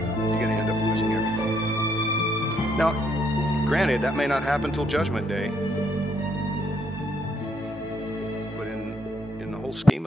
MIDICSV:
0, 0, Header, 1, 9, 480
1, 0, Start_track
1, 0, Tempo, 803213
1, 95, Time_signature, 6, 3, 24, 8
1, 3456, Tempo, 818554
1, 5869, End_track
2, 0, Start_track
2, 0, Title_t, "Violin section"
2, 0, Program_c, 0, 48
2, 0, Note_on_c, 0, 77, 86
2, 95, Note_on_c, 0, 81, 95
2, 96, Note_off_c, 0, 77, 0
2, 813, Note_off_c, 0, 81, 0
2, 829, Note_on_c, 0, 86, 109
2, 1543, Note_on_c, 0, 84, 82
2, 1545, Note_off_c, 0, 86, 0
2, 1780, Note_on_c, 0, 82, 87
2, 1782, Note_off_c, 0, 84, 0
2, 2248, Note_off_c, 0, 82, 0
2, 2261, Note_on_c, 0, 81, 83
2, 2974, Note_off_c, 0, 81, 0
2, 3210, Note_on_c, 0, 74, 68
2, 3668, Note_off_c, 0, 74, 0
2, 3695, Note_on_c, 0, 82, 71
2, 3928, Note_on_c, 0, 81, 61
2, 3933, Note_off_c, 0, 82, 0
2, 4410, Note_off_c, 0, 81, 0
2, 4413, Note_on_c, 0, 76, 63
2, 5594, Note_off_c, 0, 76, 0
2, 5869, End_track
3, 0, Start_track
3, 0, Title_t, "Violin section"
3, 0, Program_c, 1, 48
3, 0, Note_on_c, 1, 77, 102
3, 97, Note_off_c, 1, 77, 0
3, 98, Note_on_c, 1, 81, 115
3, 814, Note_off_c, 1, 81, 0
3, 831, Note_on_c, 1, 86, 127
3, 1543, Note_on_c, 1, 84, 93
3, 1546, Note_off_c, 1, 86, 0
3, 1782, Note_off_c, 1, 84, 0
3, 1782, Note_on_c, 1, 82, 106
3, 2258, Note_off_c, 1, 82, 0
3, 2262, Note_on_c, 1, 81, 90
3, 2960, Note_off_c, 1, 81, 0
3, 3210, Note_on_c, 1, 74, 84
3, 3668, Note_off_c, 1, 74, 0
3, 3697, Note_on_c, 1, 82, 81
3, 3931, Note_on_c, 1, 81, 77
3, 3934, Note_off_c, 1, 82, 0
3, 4411, Note_on_c, 1, 76, 71
3, 4412, Note_off_c, 1, 81, 0
3, 5617, Note_off_c, 1, 76, 0
3, 5869, End_track
4, 0, Start_track
4, 0, Title_t, "Viola section"
4, 0, Program_c, 2, 48
4, 0, Note_on_c, 2, 62, 71
4, 0, Note_on_c, 2, 69, 76
4, 82, Note_off_c, 2, 69, 0
4, 96, Note_off_c, 2, 62, 0
4, 97, Note_on_c, 2, 57, 68
4, 97, Note_on_c, 2, 69, 68
4, 207, Note_off_c, 2, 57, 0
4, 207, Note_off_c, 2, 69, 0
4, 211, Note_on_c, 2, 60, 58
4, 212, Note_on_c, 2, 72, 58
4, 334, Note_off_c, 2, 60, 0
4, 334, Note_off_c, 2, 72, 0
4, 336, Note_on_c, 2, 57, 64
4, 336, Note_on_c, 2, 69, 64
4, 458, Note_off_c, 2, 57, 0
4, 458, Note_off_c, 2, 69, 0
4, 459, Note_on_c, 2, 60, 59
4, 459, Note_on_c, 2, 72, 56
4, 582, Note_off_c, 2, 60, 0
4, 582, Note_off_c, 2, 72, 0
4, 582, Note_on_c, 2, 69, 61
4, 583, Note_on_c, 2, 57, 58
4, 697, Note_off_c, 2, 57, 0
4, 697, Note_off_c, 2, 69, 0
4, 706, Note_on_c, 2, 72, 58
4, 707, Note_on_c, 2, 60, 60
4, 827, Note_on_c, 2, 57, 67
4, 828, Note_off_c, 2, 60, 0
4, 828, Note_off_c, 2, 72, 0
4, 828, Note_on_c, 2, 69, 65
4, 948, Note_off_c, 2, 57, 0
4, 948, Note_off_c, 2, 69, 0
4, 948, Note_on_c, 2, 60, 60
4, 948, Note_on_c, 2, 72, 58
4, 1067, Note_on_c, 2, 57, 61
4, 1068, Note_off_c, 2, 60, 0
4, 1068, Note_off_c, 2, 72, 0
4, 1070, Note_on_c, 2, 69, 55
4, 1178, Note_off_c, 2, 57, 0
4, 1179, Note_off_c, 2, 69, 0
4, 1189, Note_on_c, 2, 60, 57
4, 1189, Note_on_c, 2, 72, 55
4, 1307, Note_off_c, 2, 60, 0
4, 1307, Note_off_c, 2, 72, 0
4, 1310, Note_on_c, 2, 57, 58
4, 1311, Note_on_c, 2, 69, 65
4, 1427, Note_off_c, 2, 57, 0
4, 1427, Note_off_c, 2, 69, 0
4, 1430, Note_on_c, 2, 60, 60
4, 1430, Note_on_c, 2, 72, 57
4, 1543, Note_on_c, 2, 53, 65
4, 1543, Note_on_c, 2, 65, 64
4, 1547, Note_off_c, 2, 60, 0
4, 1547, Note_off_c, 2, 72, 0
4, 1654, Note_off_c, 2, 65, 0
4, 1655, Note_off_c, 2, 53, 0
4, 1664, Note_on_c, 2, 57, 56
4, 1666, Note_on_c, 2, 62, 56
4, 1783, Note_off_c, 2, 57, 0
4, 1784, Note_off_c, 2, 62, 0
4, 1786, Note_on_c, 2, 53, 61
4, 1787, Note_on_c, 2, 65, 61
4, 1904, Note_off_c, 2, 53, 0
4, 1904, Note_off_c, 2, 65, 0
4, 1904, Note_on_c, 2, 62, 56
4, 1906, Note_on_c, 2, 57, 56
4, 2022, Note_off_c, 2, 62, 0
4, 2023, Note_off_c, 2, 57, 0
4, 2023, Note_on_c, 2, 65, 63
4, 2024, Note_on_c, 2, 53, 60
4, 2133, Note_off_c, 2, 53, 0
4, 2133, Note_off_c, 2, 65, 0
4, 2140, Note_on_c, 2, 62, 52
4, 2142, Note_on_c, 2, 57, 53
4, 2259, Note_off_c, 2, 62, 0
4, 2259, Note_on_c, 2, 65, 61
4, 2260, Note_off_c, 2, 57, 0
4, 2260, Note_on_c, 2, 53, 56
4, 2378, Note_off_c, 2, 53, 0
4, 2378, Note_off_c, 2, 65, 0
4, 2379, Note_on_c, 2, 57, 53
4, 2381, Note_on_c, 2, 62, 55
4, 2497, Note_off_c, 2, 57, 0
4, 2497, Note_on_c, 2, 65, 54
4, 2498, Note_off_c, 2, 62, 0
4, 2500, Note_on_c, 2, 53, 54
4, 2607, Note_off_c, 2, 65, 0
4, 2609, Note_off_c, 2, 53, 0
4, 2611, Note_on_c, 2, 62, 51
4, 2612, Note_on_c, 2, 57, 51
4, 2731, Note_on_c, 2, 53, 52
4, 2731, Note_on_c, 2, 65, 56
4, 2732, Note_off_c, 2, 57, 0
4, 2732, Note_off_c, 2, 62, 0
4, 2852, Note_off_c, 2, 53, 0
4, 2852, Note_off_c, 2, 65, 0
4, 2852, Note_on_c, 2, 62, 51
4, 2853, Note_on_c, 2, 57, 54
4, 2969, Note_on_c, 2, 58, 70
4, 2969, Note_on_c, 2, 69, 66
4, 2972, Note_off_c, 2, 62, 0
4, 2973, Note_off_c, 2, 57, 0
4, 3668, Note_off_c, 2, 58, 0
4, 3668, Note_off_c, 2, 69, 0
4, 3690, Note_on_c, 2, 57, 63
4, 3691, Note_on_c, 2, 58, 62
4, 4396, Note_off_c, 2, 57, 0
4, 4397, Note_off_c, 2, 58, 0
4, 4407, Note_on_c, 2, 69, 59
4, 4410, Note_on_c, 2, 61, 55
4, 5712, Note_off_c, 2, 69, 0
4, 5713, Note_off_c, 2, 61, 0
4, 5869, End_track
5, 0, Start_track
5, 0, Title_t, "Felt piano"
5, 0, Program_c, 3, 0
5, 0, Control_c, 3, 64, 127
5, 0, Note_on_c, 3, 41, 71
5, 0, Note_on_c, 3, 53, 50
5, 0, Note_on_c, 3, 57, 58
5, 0, Note_on_c, 3, 62, 58
5, 0, Note_on_c, 3, 69, 59
5, 73, Note_off_c, 3, 41, 0
5, 97, Note_on_c, 3, 45, 70
5, 98, Note_off_c, 3, 53, 0
5, 106, Control_c, 3, 64, 0
5, 108, Note_off_c, 3, 62, 0
5, 110, Note_off_c, 3, 57, 0
5, 110, Note_off_c, 3, 69, 0
5, 208, Control_c, 3, 64, 127
5, 336, Note_on_c, 3, 57, 57
5, 582, Note_on_c, 3, 64, 56
5, 730, Note_off_c, 3, 57, 0
5, 829, Note_on_c, 3, 72, 65
5, 973, Note_off_c, 3, 64, 0
5, 1066, Note_on_c, 3, 64, 59
5, 1212, Note_off_c, 3, 72, 0
5, 1307, Note_on_c, 3, 52, 54
5, 1447, Note_off_c, 3, 64, 0
5, 1521, Note_off_c, 3, 45, 0
5, 1541, Note_on_c, 3, 38, 70
5, 1544, Note_off_c, 3, 52, 0
5, 1555, Control_c, 3, 64, 0
5, 1650, Control_c, 3, 64, 127
5, 1782, Note_on_c, 3, 57, 55
5, 2015, Note_on_c, 3, 65, 52
5, 2163, Note_off_c, 3, 57, 0
5, 2255, Note_on_c, 3, 74, 54
5, 2398, Note_off_c, 3, 65, 0
5, 2497, Note_on_c, 3, 65, 53
5, 2637, Note_off_c, 3, 74, 0
5, 2733, Note_on_c, 3, 45, 48
5, 2877, Note_off_c, 3, 65, 0
5, 2947, Note_off_c, 3, 38, 0
5, 2972, Note_off_c, 3, 45, 0
5, 2972, Note_on_c, 3, 43, 65
5, 2983, Control_c, 3, 64, 0
5, 3079, Control_c, 3, 64, 127
5, 3211, Note_on_c, 3, 58, 48
5, 3452, Note_on_c, 3, 69, 43
5, 3597, Note_off_c, 3, 58, 0
5, 3696, Note_on_c, 3, 74, 49
5, 3834, Note_off_c, 3, 69, 0
5, 3930, Note_on_c, 3, 69, 45
5, 4077, Note_off_c, 3, 74, 0
5, 4169, Note_on_c, 3, 50, 37
5, 4316, Note_off_c, 3, 69, 0
5, 4388, Note_off_c, 3, 43, 0
5, 4409, Note_on_c, 3, 45, 49
5, 4411, Note_off_c, 3, 50, 0
5, 4425, Control_c, 3, 64, 0
5, 4519, Control_c, 3, 64, 127
5, 4647, Note_on_c, 3, 57, 35
5, 4884, Note_on_c, 3, 69, 36
5, 5032, Note_off_c, 3, 57, 0
5, 5132, Note_on_c, 3, 73, 41
5, 5274, Note_off_c, 3, 69, 0
5, 5377, Note_on_c, 3, 69, 38
5, 5521, Note_off_c, 3, 73, 0
5, 5614, Note_on_c, 3, 52, 35
5, 5763, Note_off_c, 3, 69, 0
5, 5831, Note_off_c, 3, 45, 0
5, 5855, Note_off_c, 3, 52, 0
5, 5867, Control_c, 3, 64, 0
5, 5869, End_track
6, 0, Start_track
6, 0, Title_t, "Harp"
6, 0, Program_c, 4, 46
6, 0, Note_on_c, 4, 41, 61
6, 0, Note_on_c, 4, 45, 62
6, 0, Note_on_c, 4, 62, 52
6, 17, Note_on_c, 4, 57, 55
6, 45, Note_on_c, 4, 64, 56
6, 61, Note_off_c, 4, 41, 0
6, 72, Note_on_c, 4, 72, 52
6, 89, Note_off_c, 4, 62, 0
6, 1436, Note_on_c, 4, 50, 62
6, 1456, Note_off_c, 4, 57, 0
6, 1463, Note_on_c, 4, 57, 50
6, 1491, Note_on_c, 4, 65, 53
6, 1511, Note_off_c, 4, 45, 0
6, 1516, Note_on_c, 4, 74, 52
6, 1538, Note_off_c, 4, 64, 0
6, 1551, Note_off_c, 4, 72, 0
6, 2860, Note_on_c, 4, 43, 61
6, 2888, Note_on_c, 4, 58, 48
6, 2914, Note_on_c, 4, 67, 48
6, 2933, Note_off_c, 4, 74, 0
6, 2938, Note_off_c, 4, 50, 0
6, 2940, Note_on_c, 4, 74, 45
6, 2965, Note_off_c, 4, 65, 0
6, 3788, Note_off_c, 4, 57, 0
6, 4300, Note_on_c, 4, 45, 45
6, 4328, Note_on_c, 4, 57, 38
6, 4354, Note_on_c, 4, 69, 38
6, 4376, Note_off_c, 4, 43, 0
6, 4380, Note_on_c, 4, 73, 40
6, 4390, Note_off_c, 4, 58, 0
6, 4415, Note_off_c, 4, 74, 0
6, 5211, Note_off_c, 4, 67, 0
6, 5819, Note_off_c, 4, 45, 0
6, 5859, Note_off_c, 4, 73, 0
6, 5869, Note_off_c, 4, 57, 0
6, 5869, Note_off_c, 4, 69, 0
6, 5869, End_track
7, 0, Start_track
7, 0, Title_t, "French horn section"
7, 0, Program_c, 5, 60
7, 5847, Note_on_c, 5, 50, 93
7, 5869, Note_off_c, 5, 50, 0
7, 5869, End_track
8, 0, Start_track
8, 0, Title_t, "Cello section"
8, 0, Program_c, 6, 48
8, 0, Note_on_c, 6, 41, 79
8, 75, Note_off_c, 6, 41, 0
8, 98, Note_on_c, 6, 45, 78
8, 1522, Note_off_c, 6, 45, 0
8, 1546, Note_on_c, 6, 38, 78
8, 2950, Note_off_c, 6, 38, 0
8, 2973, Note_on_c, 6, 43, 65
8, 4389, Note_off_c, 6, 43, 0
8, 4410, Note_on_c, 6, 45, 50
8, 5713, Note_off_c, 6, 45, 0
8, 5869, End_track
9, 0, Start_track
9, 0, Title_t, "Double bass section"
9, 0, Program_c, 7, 48
9, 0, Note_on_c, 7, 29, 73
9, 72, Note_off_c, 7, 29, 0
9, 100, Note_on_c, 7, 33, 75
9, 1522, Note_off_c, 7, 33, 0
9, 1543, Note_on_c, 7, 38, 73
9, 2948, Note_off_c, 7, 38, 0
9, 2967, Note_on_c, 7, 31, 64
9, 4386, Note_off_c, 7, 31, 0
9, 4408, Note_on_c, 7, 33, 51
9, 5712, Note_off_c, 7, 33, 0
9, 5869, End_track
0, 0, End_of_file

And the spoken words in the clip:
you're going to end up losing everything. Now, granted, that may not happen till Judgment Day, but in, in the whole scheme